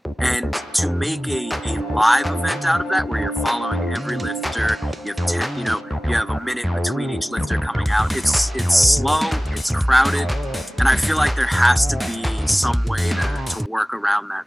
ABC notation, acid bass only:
X:1
M:4/4
L:1/16
Q:"Swing 16ths" 1/4=123
K:Dm
V:1 name="Acid bass" clef=bass
D,, D,, D,, D,, z2 F,,2 D, C, D,, z D,, D,, D,, D,, | z2 F,,2 D, C, D,, z D,, D,, D,, D,, z2 F,,2 | D, C, D,, z D,, D,, D,, D,, z2 F,,2 D, C, D,, z | D,, D,, D,, D,, z2 F,,2 D, C, D,, z D,, D,, D,, D,, |
z D,, D,, D,, z2 F,,2 D, C, D,, z D,, D,, D,, D,, | z2 F,,2 D, C, D,, z D,, D,, D,, D,, z2 F,,2 | D, C, D,, z D,, D,, D,, D,, z2 F,,2 D, C, D,, z |]